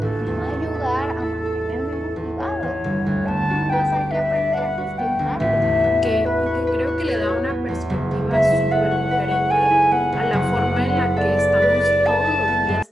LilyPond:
<<
  \new Staff \with { instrumentName = "Flute" } { \time 3/4 \key a \mixolydian \tempo 4 = 71 a'2~ a'8 cis''8~ | cis''8 a''8 g''8 e''8 fis''8 g''8 | e''4 b'4 cis''8 r8 | r8 e''8 fis''4 gis''8 fis''8~ |
fis''4 d''4 a''4 | }
  \new Staff \with { instrumentName = "Harp" } { \time 3/4 \key a \mixolydian <a,, a'>16 e,16 cis'16 e'16 a'16 e'16 a'16 e'16 cis'16 e,16 cis'16 e,16 | g,,16 d,16 b16 fis'16 b'16 d''16 b'16 d''16 b'16 fis'16 b16 d,16 | a,,16 e,16 b16 fis'16 b'16 cis''16 b'16 cis''16 b'16 fis'16 b16 e,16 | fis,,16 cis,16 b16 e'16 a'16 cis''16 b'16 cis''16 a'16 e'16 b16 cis,16 |
fis,,16 fis,16 b16 e'16 a'16 d''16 b'16 d''16 a'16 e'16 b16 fis,16 | }
>>